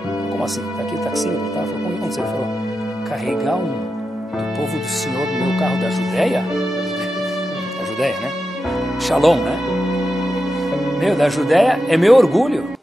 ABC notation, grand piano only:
X:1
M:4/4
L:1/8
Q:1/4=56
K:Dlyd
V:1 name="Grand piano"
=G,,2 [DA]2 A,,2 [CA]2 | A,,2 F,2 [DA]4 | B,,,2 F,2 [D,c]4 |]